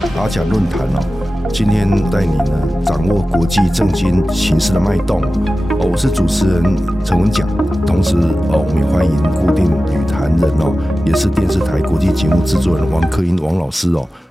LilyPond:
<<
  \new Staff \with { instrumentName = "Synth arpeggio sound" } { \time 4/4 \key f \minor \tempo 4 = 127 f'16 aes'16 c''16 r16 f''16 r16 f'16 r16 f''16 r16 c''16 r16 f''16 r16 aes''16 r16 | f'16 aes'16 c''16 r16 f''16 r16 f'16 r16 f''16 r16 c''16 r16 f''16 r16 aes''16 r16 | ees'16 aes'16 c''16 r16 ees''16 r16 ees'16 r16 ees''16 r16 c''16 r16 ees''16 r16 aes''16 r16 | ees'16 aes'16 c''16 r16 ees''16 r16 ees'16 r16 ees''16 r16 ees'''16 r16 aes''16 r16 ees'''16 r16 |
ees'16 f'16 aes'16 r16 des''16 r16 ees'16 r16 des''16 r16 aes'16 r16 des''16 r16 ees''16 r16 | ees'16 f'16 aes'16 r16 des''16 r16 ees'16 r16 des''16 r16 aes'16 r16 des''16 r16 ees''16 r16 | ees'16 g'16 c''16 r16 ees''16 r16 ees'16 r16 ees''16 r16 c''16 r16 ees''16 r16 g''16 r16 | }
  \new Staff \with { instrumentName = "Analog synth pad" } { \time 4/4 \key f \minor << { aes'1~ | aes'1 | ees'1~ | ees'1~ |
ees'1~ | ees'1~ | ees'1 | } \\ { <f c'>1~ | <f c'>1 | <aes c'>1~ | <aes c'>1 |
<f des'>1~ | <f des'>1 | <c g>1 | } >> }
  \new Staff \with { instrumentName = "Soft synth lead" } { \clef bass \time 4/4 \key f \minor f'16 f16 f16 aes'16 f16 f16 g'16 f16 f16 bes'16 f16 f16 bes'16 f16 f16 f16 | bes'16 f16 f16 bes'16 f16 f16 f'16 f16 f'16 f16 f16 r16 f16 f16 f'16 f16 | ees'16 aes16 aes16 g'16 aes16 aes16 f'16 aes16 aes16 aes'16 aes16 aes16 aes'16 aes16 aes16 aes16 | aes'16 aes16 aes16 aes'16 aes16 aes16 ees'16 aes16 c'16 aes16 aes16 r16 aes16 aes16 aes16 aes16 |
f'16 aes16 aes16 aes'16 aes16 aes16 aes'16 aes16 aes16 bes'16 aes16 aes16 bes'16 aes16 aes16 aes16 | bes'16 aes16 aes16 bes'16 aes16 aes16 f'16 aes16 f'16 aes16 aes16 r16 aes16 aes16 f'16 aes16 | ees'16 g16 g16 g'16 g16 g16 f'16 g16 g16 g'16 g16 g16 g'16 g16 g16 g16 | }
  \new Staff \with { instrumentName = "Synth drone" } { \clef bass \time 4/4 \key f \minor f,1~ | f,1~ | f,1~ | f,1~ |
f,1~ | f,1~ | f,1 | }
  \new Staff \with { instrumentName = "Analog synth bass" } { \clef bass \time 4/4 \key f \minor f,,1~ | f,,1 | aes,,1~ | aes,,1 |
des,1~ | des,1 | c,1 | }
>>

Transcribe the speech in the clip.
阿甲论坛哦。今天带你呢掌握国际政经形势的脉动哦。我是主持人陈文甲，同时哦，我们也欢迎固定语坛人哦，也是电视台国际节目制作人王克英王老师哦。